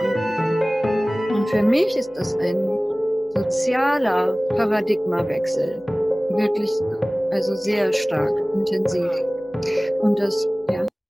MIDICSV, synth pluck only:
0, 0, Header, 1, 2, 480
1, 0, Start_track
1, 0, Key_signature, 0, "minor"
1, 0, Tempo, 458015
1, 1599, Time_signature, 4, 2, 24, 8
1, 11405, End_track
2, 0, Start_track
2, 0, Title_t, "Synth pluck"
2, 0, Program_c, 0, 84
2, 0, Note_on_c, 0, 45, 91
2, 0, Note_on_c, 0, 47, 88
2, 0, Note_on_c, 0, 57, 85
2, 148, Note_off_c, 0, 45, 0
2, 158, Note_off_c, 0, 57, 0
2, 160, Note_on_c, 0, 45, 80
2, 396, Note_on_c, 0, 52, 82
2, 640, Note_off_c, 0, 47, 0
2, 875, Note_on_c, 0, 57, 91
2, 1108, Note_off_c, 0, 45, 0
2, 1121, Note_on_c, 0, 45, 92
2, 1359, Note_on_c, 0, 59, 92
2, 1597, Note_off_c, 0, 52, 0
2, 1597, Note_off_c, 0, 57, 0
2, 1599, Note_off_c, 0, 59, 0
2, 1600, Note_off_c, 0, 45, 0
2, 11405, End_track
0, 0, End_of_file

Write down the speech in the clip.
Und, und für mich ist das ein sozialer Paradigmawechsel. Wirklich, also sehr stark, intensiv. Und das, ja.